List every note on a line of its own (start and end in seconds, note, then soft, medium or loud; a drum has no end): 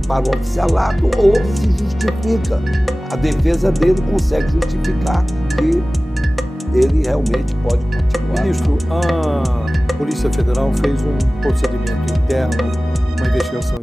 0.00 1.43 F#1 medium
0.00 6.86 C#3 medium
0.00 6.86 F#3 medium
0.00 3.36 A#3 medium
0.00 1.62 F4 medium
0.00 closed hi-hat soft
0.25 closed hi-hat soft
0.33 cross-stick loud
0.47 closed hi-hat soft
0.69 kick loud
0.69 closed hi-hat soft
0.90 claves medium
0.98 kick loud
1.13 cross-stick loud
1.13 closed hi-hat medium
1.35 closed hi-hat soft
1.35 claves medium
1.42 2.94 C#2 medium
1.56 closed hi-hat medium
1.64 3.38 F#4 medium
1.64 kick loud
1.78 closed hi-hat soft
2.01 closed hi-hat medium
2.01 claves medium
2.08 cross-stick loud
2.23 closed hi-hat soft
2.44 kick loud
2.44 closed hi-hat medium
2.66 claves soft
2.73 kick loud
2.73 claves medium
2.88 cross-stick loud
2.88 closed hi-hat medium
3.10 closed hi-hat soft
3.18 3.38 F#1 medium
3.32 closed hi-hat medium
3.39 4.94 D#1 loud
3.39 6.86 A#3 medium
3.39 6.87 D#4 medium
3.39 kick loud
3.54 closed hi-hat soft
3.76 closed hi-hat medium
3.82 cross-stick medium
3.97 closed hi-hat soft
4.19 kick loud
4.19 closed hi-hat medium
4.40 claves medium
4.49 kick loud
4.62 cross-stick loud
4.62 closed hi-hat medium
4.84 closed hi-hat soft
4.84 claves medium
4.92 6.45 A#1 medium
5.07 closed hi-hat medium
5.14 kick loud
5.28 closed hi-hat soft
5.50 closed hi-hat medium
5.50 claves medium
5.58 cross-stick loud
5.72 closed hi-hat soft
5.94 kick loud
5.94 closed hi-hat medium
6.17 closed hi-hat soft
6.17 claves medium
6.24 kick loud
6.24 claves medium
6.38 cross-stick loud
6.38 closed hi-hat medium
6.60 closed hi-hat soft
6.67 6.81 C#2 medium
6.81 6.89 C#2 medium
6.81 closed hi-hat medium
6.89 8.44 G#1 medium
6.89 13.77 D#3 medium
6.89 13.77 G#3 medium
6.89 13.77 B3 medium
6.89 13.77 F#4 medium
6.89 13.77 D#5 medium
6.89 kick loud
7.04 closed hi-hat soft
7.26 closed hi-hat medium
7.34 cross-stick loud
7.48 closed hi-hat soft
7.70 kick loud
7.70 closed hi-hat medium
7.92 claves medium
7.99 kick loud
8.14 cross-stick loud
8.14 closed hi-hat medium
8.36 closed hi-hat soft
8.36 claves medium
8.43 9.95 D#2 medium
8.58 closed hi-hat medium
8.65 kick loud
8.80 closed hi-hat soft
9.02 closed hi-hat medium
9.02 claves medium
9.09 cross-stick loud
9.23 closed hi-hat soft
9.45 kick loud
9.45 closed hi-hat medium
9.67 claves medium
9.74 kick loud
9.74 claves medium
9.89 cross-stick loud
9.89 closed hi-hat medium
10.11 closed hi-hat soft
10.19 10.39 G#1 medium
10.33 closed hi-hat medium
10.40 11.95 G#1 medium
10.40 kick loud
10.55 closed hi-hat soft
10.77 closed hi-hat medium
10.84 cross-stick loud
10.99 closed hi-hat soft
11.20 kick loud
11.20 closed hi-hat medium
11.43 claves medium
11.50 kick loud
11.64 cross-stick loud
11.64 closed hi-hat medium
11.87 closed hi-hat soft
11.87 claves medium
11.94 13.46 D#2 medium
12.08 closed hi-hat medium
12.15 kick loud
12.30 closed hi-hat soft
12.52 closed hi-hat medium
12.52 claves medium
12.59 cross-stick loud
12.74 closed hi-hat soft
12.95 kick loud
12.95 closed hi-hat medium
13.18 closed hi-hat soft
13.18 claves soft
13.25 kick loud
13.25 claves medium
13.40 cross-stick loud
13.40 closed hi-hat medium
13.61 kick medium
13.61 closed hi-hat soft
13.68 13.77 F#1 medium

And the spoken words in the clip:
para o oficialato ou se justifica. A defesa dele consegue justificar que ele realmente pode continuar. Ministro, a Polícia Federal fez um procedimento interno, uma investigação